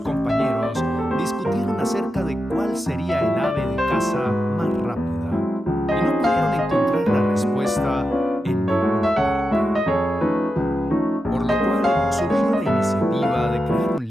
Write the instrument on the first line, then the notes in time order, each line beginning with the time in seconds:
grand piano
0.05 A1
0.29 E5
0.39 A3 C4 G4
0.63 D5
0.75 E1 E2 G4 C5
0.99 A4
1.10 A3 C4 G4 C5
1.45 G2 F4 A#4
1.68 A4
1.80 A3 A#3 C4 F4 G4
2.15 C2
2.50 A#3 C4 E4
2.86 F2
3.09 E5
3.21 F3 G3 A3 E4
3.44 D5
3.56 C2
3.78 C5
3.91 F3 G3 A3 E4
4.13 F#4 B4
4.26 G#2
4.60 F#3 G#3 C4 E4
4.96 E2
5.31 F#3 G#3 C4 E4
5.66 C#2 F3
5.89 G#4 C5 D#5
6.00 F3 C4 C#4 D#4
6.24 G#4 C5 F5
6.36 G#1
6.59 D#5
6.71 F3 C4 C#4 D#4 C#5
6.94 A#4
7.06 G#2 G#3 D4 F#4 B4
7.41 G#3 B3 F#4
7.64 F4 B4 D5
7.76 C#2
8.11 B3 C#4 D4 F4
8.46 F#2
8.68 E4 A4 C#5
8.81 G#3 A3 E4 F#4
9.03 E5
9.16 C#2 A4 C#5 F#5
9.51 G#3 A3 E4 F#4 E5
9.75 D#5
9.86 F2 G#4 A4 C#5
10.21 F3 A3 C#4 D#4 G#4 B4
10.56 C#2 F3
10.90 F3 A3 C#4 D#4
11.25 A#1
11.49 G#4 C5 D#5
11.60 G#3 A#3 C4 C#4
11.84 G#4 C#5 F5
11.95 F1
12.18 D#5
12.30 G#3 A#3 C4 C#4 C#5
12.53 D#5
12.65 G2 B3 A4 B4 E5
13.01 F3 G3 A3 B3 E4
13.23 A4 B4 F5
13.35 D2
13.69 F3 G3 A3 B3 E4